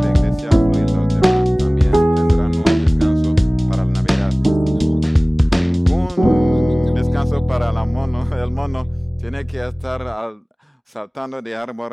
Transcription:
0.00 0.35 B1 medium
0.00 0.48 D3 medium
0.00 0.48 F#3 soft
0.00 0.48 G#3 medium
0.00 0.48 D4 medium
0.00 closed hi-hat soft
0.15 kick medium
0.15 closed hi-hat medium
0.38 muted fretless electric bass stroke soft
0.38 closed hi-hat soft
0.51 1.20 A1 loud
0.51 3.33 G#3 soft
0.51 3.34 B3 soft
0.51 3.34 C#4 medium
0.51 1.25 E4 medium
0.51 kick medium
0.51 closed hi-hat medium
0.74 closed hi-hat medium
0.88 closed hi-hat medium
1.10 closed hi-hat medium
1.22 1.57 B1 medium
1.22 1.96 F#4 medium
1.22 snare loud
1.22 closed hi-hat medium
1.46 closed hi-hat soft
1.59 1.93 C#2 medium
1.59 closed hi-hat medium
1.81 kick medium
1.81 closed hi-hat soft
1.93 2.62 E2 medium
1.93 2.67 G#4 medium
1.93 closed hi-hat medium
2.17 closed hi-hat soft
2.30 kick medium
2.30 closed hi-hat soft
2.53 closed hi-hat soft
2.65 3.34 D#2 medium
2.65 2.73 E4 medium
2.65 snare loud
2.65 closed hi-hat medium
2.87 kick medium
2.87 closed hi-hat soft
3.01 4.44 D#4 medium
3.01 closed hi-hat medium
3.24 closed hi-hat soft
3.37 4.05 B1 medium
3.37 kick medium
3.37 closed hi-hat medium
3.59 closed hi-hat soft
3.73 closed hi-hat medium
3.95 closed hi-hat medium
4.08 4.43 C2 medium
4.08 snare medium
4.08 closed hi-hat medium
4.31 closed hi-hat soft
4.44 4.79 D2 medium
4.44 4.95 G3 medium
4.44 4.96 A3 soft
4.44 4.96 D#4 medium
4.44 closed hi-hat medium
4.67 closed hi-hat soft
4.80 5.48 D#2 medium
4.80 closed hi-hat medium
5.02 snare soft
5.02 closed hi-hat soft
5.16 kick medium
5.16 closed hi-hat soft
5.39 kick medium
5.39 closed hi-hat soft
5.52 6.07 F2 medium
5.52 snare loud
5.52 closed hi-hat medium
5.74 closed hi-hat soft
5.86 kick medium
5.86 closed hi-hat medium
6.10 muted fretless electric bass stroke soft
6.10 closed hi-hat soft
6.17 10.04 F#3 medium
6.21 10.10 E1 medium
6.21 10.08 G#3 medium
6.21 10.12 B3 medium
6.29 10.16 D#4 medium

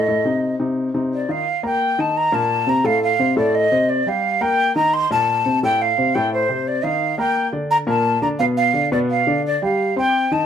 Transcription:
0.00 0.55 D#5 medium
0.08 0.22 A2 medium
0.08 0.22 A3 medium
0.08 0.22 A4 medium
0.25 0.53 C3 medium
0.25 0.54 C4 medium
0.25 0.54 D#4 medium
0.59 0.88 C3 medium
0.59 0.88 C4 medium
0.59 0.88 D#4 medium
0.94 1.23 C3 medium
0.94 1.23 C4 medium
0.94 1.23 D#4 medium
1.14 1.32 D5 medium
1.28 1.43 D#3 medium
1.28 1.43 D#4 medium
1.28 1.43 F4 medium
1.28 1.64 F5 medium
1.63 1.92 A#3 medium
1.63 1.92 A#4 medium
1.63 2.01 G5 loud
1.63 1.92 A#5 medium
1.98 2.27 D#3 medium
1.98 2.27 D#4 medium
1.98 2.27 D#5 medium
1.98 2.18 A5 medium
2.17 2.36 A#5 loud
2.32 2.61 A#2 medium
2.32 2.61 A#3 medium
2.32 2.61 A#4 medium
2.32 2.70 A5 medium
2.67 2.81 C3 medium
2.67 2.82 C4 medium
2.67 2.82 C5 medium
2.67 2.87 A#5 medium
2.84 3.13 A2 medium
2.84 3.13 A3 medium
2.84 3.13 A4 medium
2.84 3.02 F5 loud
3.03 3.35 F5 loud
3.19 3.33 C3 medium
3.19 3.34 C4 medium
3.19 3.34 C5 medium
3.36 3.65 A2 medium
3.36 3.65 A3 medium
3.36 3.65 A4 medium
3.36 3.56 D5 medium
3.54 3.90 D#5 loud
3.72 4.00 C3 medium
3.72 4.00 C4 medium
3.72 4.00 C5 medium
3.89 4.10 D5 medium
4.06 4.35 G3 medium
4.06 4.35 G4 medium
4.06 4.43 F5 loud
4.06 4.35 G5 medium
4.41 4.69 A#3 medium
4.41 4.69 A#4 medium
4.41 4.75 G5 loud
4.41 4.69 A#5 medium
4.75 5.04 D#3 medium
4.75 5.04 D#4 medium
4.75 5.04 D#5 medium
4.75 4.95 A#5 loud
4.93 5.10 C6 loud
5.11 5.39 A#2 medium
5.11 5.39 A#3 medium
5.11 5.39 A#4 medium
5.11 5.59 A5 loud
5.45 5.59 C3 medium
5.45 5.59 C4 medium
5.45 5.60 C5 medium
5.63 5.91 A2 medium
5.63 5.91 A3 medium
5.63 5.91 A4 medium
5.63 5.83 G5 loud
5.81 6.16 F5 loud
5.98 6.12 C3 medium
5.98 6.12 C4 medium
5.98 6.12 C5 medium
6.15 6.43 A2 medium
6.15 6.43 A3 medium
6.15 6.44 A4 medium
6.15 6.32 G5 medium
6.33 6.69 C5 medium
6.49 6.77 C3 medium
6.49 6.77 C4 medium
6.49 6.78 C5 medium
6.67 6.86 D5 medium
6.83 7.12 D#3 medium
6.83 7.12 D#4 medium
6.83 7.12 D#5 medium
6.83 7.18 F5 medium
7.18 7.46 A#3 medium
7.18 7.47 A#4 medium
7.18 7.47 G5 loud
7.18 7.47 A#5 medium
7.52 7.81 D3 medium
7.52 7.81 D4 medium
7.52 7.81 D5 medium
7.70 7.76 A#5 loud
7.87 8.16 A#2 medium
7.87 8.16 A#3 medium
7.87 8.16 A#4 medium
7.87 8.20 A5 medium
8.22 8.36 D3 medium
8.22 8.36 D4 medium
8.22 8.36 D5 medium
8.22 8.28 A#5 medium
8.39 8.68 B2 medium
8.39 8.68 B3 medium
8.39 8.68 B4 medium
8.39 8.45 F5 loud
8.57 8.89 F5 loud
8.73 8.88 D3 medium
8.73 8.88 D4 medium
8.73 8.89 D5 medium
8.92 9.20 B2 medium
8.92 9.20 B3 medium
8.92 9.20 B4 medium
8.92 8.98 D5 medium
9.10 9.42 F5 loud
9.27 9.55 D3 medium
9.27 9.55 D4 medium
9.27 9.55 D5 medium
9.46 9.61 D5 medium
9.62 9.90 G3 medium
9.62 9.90 G4 medium
9.62 9.95 F5 medium
9.62 9.90 G5 medium
9.96 10.25 C4 medium
9.96 10.25 C5 medium
9.96 10.34 G5 loud
9.96 10.25 C6 medium
10.31 10.46 D#3 medium
10.31 10.46 D#4 medium
10.31 10.46 D#5 medium
10.31 10.46 A5 medium

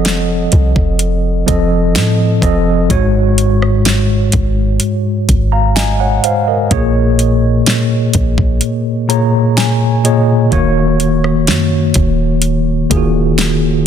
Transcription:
0.00 0.48 F1 loud
0.00 0.27 F3 loud
0.00 0.27 C4 loud
0.00 0.27 A4 loud
0.00 2.91 C#5 medium
0.00 0.31 D#5 loud
0.00 2.92 F#5 medium
0.05 snare loud
0.05 closed hi-hat medium
0.52 0.75 C2 loud
0.52 kick medium
0.52 closed hi-hat medium
0.76 1.45 F1 loud
0.76 kick medium
0.99 closed hi-hat medium
1.46 1.97 F1 loud
1.46 2.06 F3 medium
1.46 2.06 C4 medium
1.46 2.06 A4 medium
1.46 2.07 D#5 medium
1.46 kick medium
1.46 closed hi-hat medium
1.95 2.40 A2 loud
1.95 snare loud
1.95 closed hi-hat medium
2.42 2.88 F1 loud
2.42 2.72 F3 medium
2.42 2.72 C4 medium
2.42 2.72 A4 medium
2.42 2.72 D#5 loud
2.42 kick medium
2.42 closed hi-hat medium
2.89 4.29 G#1 loud
2.89 4.08 G#2 loud
2.89 4.08 G#3 medium
2.89 4.08 F#4 loud
2.89 4.09 C#5 loud
2.89 kick loud
2.89 closed hi-hat medium
3.38 closed hi-hat medium
3.62 cross-stick medium
3.85 snare loud
3.85 closed hi-hat medium
4.32 4.79 G#1 loud
4.32 kick medium
4.32 closed hi-hat medium
4.80 closed hi-hat medium
5.29 6.20 G#1 loud
5.29 kick medium
5.29 closed hi-hat medium
5.52 5.75 F5 medium
5.52 5.75 A#5 medium
5.76 5.99 D#5 medium
5.76 5.98 G#5 medium
5.76 snare loud
5.76 closed hi-hat medium
6.00 6.23 C#5 medium
6.00 6.22 F#5 medium
6.24 6.46 C5 medium
6.24 6.46 F5 medium
6.24 closed hi-hat medium
6.48 6.93 A#4 medium
6.48 6.93 D#5 medium
6.70 7.63 A#1 loud
6.70 7.89 A#2 loud
6.70 7.89 A#3 loud
6.70 7.89 G#4 loud
6.70 7.90 C#5 loud
6.70 kick loud
6.70 closed hi-hat medium
7.19 closed hi-hat medium
7.66 snare loud
7.66 closed hi-hat medium
8.13 8.37 A#1 loud
8.13 kick medium
8.13 closed hi-hat medium
8.38 8.61 A#1 loud
8.38 kick medium
8.61 closed hi-hat medium
9.08 9.68 A#2 medium
9.08 9.68 A#3 medium
9.08 9.68 G#4 medium
9.08 9.69 C#5 medium
9.08 9.53 A#5 medium
9.08 closed hi-hat medium
9.57 10.01 G#5 medium
9.57 snare loud
9.57 closed hi-hat medium
10.04 10.33 A#2 medium
10.04 10.34 A#3 medium
10.04 10.34 G#4 medium
10.04 10.35 C#5 medium
10.04 10.49 D#5 medium
10.04 closed hi-hat medium
10.51 11.50 D#1 loud
10.51 11.70 D#3 loud
10.51 11.70 A#3 loud
10.51 11.70 F#4 medium
10.51 11.70 C#5 loud
10.51 kick loud
10.51 closed hi-hat medium
11.00 closed hi-hat medium
11.24 cross-stick medium
11.47 11.93 F#2 medium
11.47 snare loud
11.47 closed hi-hat medium
11.94 12.87 D#1 loud
11.94 kick medium
11.94 closed hi-hat medium
12.42 closed hi-hat medium
12.89 13.87 D#1 medium
12.89 13.78 D#3 medium
12.89 13.79 A#3 medium
12.89 12.97 F4 medium
12.89 13.79 G#4 medium
12.89 kick medium
12.89 closed hi-hat medium
12.97 13.82 F#4 medium
13.38 snare loud
13.38 closed hi-hat medium

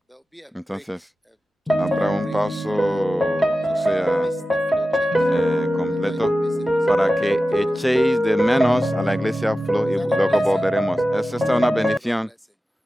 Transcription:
1.66 5.09 D#3 medium
1.66 5.11 G#3 medium
1.66 1.88 D#5 medium
1.71 5.12 B3 medium
1.71 5.13 D#4 medium
1.91 2.74 C#5 medium
2.78 3.18 B4 medium
3.21 3.39 C#5 medium
3.42 3.60 D#5 loud
3.64 3.82 E5 medium
3.85 4.03 D#5 medium
4.07 4.25 B4 medium
4.50 4.68 C#5 medium
4.72 4.90 D#5 medium
4.93 5.11 C#5 medium
5.11 8.55 E3 medium
5.11 8.56 G#3 medium
5.11 5.33 B4 loud
5.16 8.57 B3 medium
5.16 8.58 C#4 medium
5.36 6.19 A#4 medium
6.23 6.64 G#4 medium
6.66 6.84 A#4 medium
6.88 7.06 B4 loud
7.09 7.27 C#5 medium
7.31 7.49 B4 medium
7.53 7.70 G#4 medium
7.95 8.36 A#4 medium
8.39 8.57 B4 medium
8.56 11.35 D#3 medium
8.56 11.36 G3 medium
8.60 11.37 A#2 medium
8.60 11.38 C#4 medium
8.60 8.78 D#5 medium
8.82 9.64 C#5 medium
9.68 10.09 B4 medium
10.12 10.29 C#5 medium
10.33 10.51 D#5 loud
10.55 10.72 E5 medium
10.76 10.94 D#5 medium
10.98 11.16 B4 medium
11.39 11.97 D#3 medium
11.39 11.97 G3 soft
11.39 11.97 A#3 soft
11.39 11.97 D#4 medium
11.39 11.59 C#5 medium
11.62 11.80 D#5 medium
11.84 11.97 C#5 medium

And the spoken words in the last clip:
Entonces, Habrá un paso, so o sea, eh, completo, para que echéis de menos a la iglesia Flow y luego volveremos. Es una bendición.